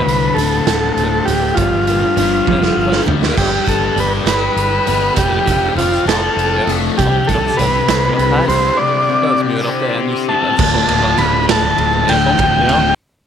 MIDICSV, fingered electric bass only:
0, 0, Header, 1, 2, 480
1, 0, Start_track
1, 0, Tempo, 600601
1, 1254, Time_signature, 6, 3, 24, 8
1, 10347, End_track
2, 0, Start_track
2, 0, Title_t, "Fingered electric bass"
2, 0, Program_c, 0, 33
2, 50, Note_on_c, 0, 36, 82
2, 234, Note_off_c, 0, 36, 0
2, 288, Note_on_c, 0, 26, 76
2, 472, Note_off_c, 0, 26, 0
2, 533, Note_on_c, 0, 26, 88
2, 715, Note_off_c, 0, 26, 0
2, 771, Note_on_c, 0, 26, 83
2, 954, Note_off_c, 0, 26, 0
2, 1019, Note_on_c, 0, 26, 77
2, 1199, Note_off_c, 0, 26, 0
2, 1258, Note_on_c, 0, 31, 88
2, 1619, Note_off_c, 0, 31, 0
2, 1731, Note_on_c, 0, 31, 73
2, 1914, Note_off_c, 0, 31, 0
2, 1978, Note_on_c, 0, 29, 76
2, 2158, Note_off_c, 0, 29, 0
2, 2211, Note_on_c, 0, 31, 77
2, 2394, Note_off_c, 0, 31, 0
2, 2445, Note_on_c, 0, 38, 80
2, 2630, Note_off_c, 0, 38, 0
2, 2696, Note_on_c, 0, 31, 77
2, 2863, Note_off_c, 0, 31, 0
2, 2933, Note_on_c, 0, 31, 78
2, 3101, Note_off_c, 0, 31, 0
2, 3164, Note_on_c, 0, 31, 74
2, 3335, Note_off_c, 0, 31, 0
2, 3403, Note_on_c, 0, 31, 82
2, 3574, Note_off_c, 0, 31, 0
2, 3646, Note_on_c, 0, 31, 85
2, 3816, Note_off_c, 0, 31, 0
2, 3891, Note_on_c, 0, 31, 81
2, 4060, Note_off_c, 0, 31, 0
2, 4129, Note_on_c, 0, 29, 86
2, 4298, Note_off_c, 0, 29, 0
2, 4373, Note_on_c, 0, 29, 81
2, 4541, Note_off_c, 0, 29, 0
2, 4596, Note_on_c, 0, 29, 76
2, 4770, Note_off_c, 0, 29, 0
2, 4840, Note_on_c, 0, 29, 80
2, 5013, Note_off_c, 0, 29, 0
2, 5087, Note_on_c, 0, 29, 87
2, 5258, Note_off_c, 0, 29, 0
2, 5330, Note_on_c, 0, 29, 82
2, 5499, Note_off_c, 0, 29, 0
2, 5580, Note_on_c, 0, 36, 88
2, 5746, Note_off_c, 0, 36, 0
2, 5828, Note_on_c, 0, 36, 84
2, 5991, Note_off_c, 0, 36, 0
2, 6068, Note_on_c, 0, 36, 82
2, 6232, Note_off_c, 0, 36, 0
2, 6297, Note_on_c, 0, 36, 87
2, 6465, Note_off_c, 0, 36, 0
2, 6540, Note_on_c, 0, 36, 81
2, 6707, Note_off_c, 0, 36, 0
2, 6777, Note_on_c, 0, 36, 91
2, 6945, Note_off_c, 0, 36, 0
2, 8461, Note_on_c, 0, 26, 94
2, 8675, Note_off_c, 0, 26, 0
2, 8706, Note_on_c, 0, 26, 84
2, 8917, Note_off_c, 0, 26, 0
2, 8945, Note_on_c, 0, 26, 87
2, 9371, Note_off_c, 0, 26, 0
2, 9419, Note_on_c, 0, 26, 93
2, 9633, Note_off_c, 0, 26, 0
2, 9659, Note_on_c, 0, 26, 89
2, 9873, Note_off_c, 0, 26, 0
2, 9894, Note_on_c, 0, 26, 95
2, 10110, Note_off_c, 0, 26, 0
2, 10134, Note_on_c, 0, 26, 86
2, 10347, Note_off_c, 0, 26, 0
2, 10347, End_track
0, 0, End_of_file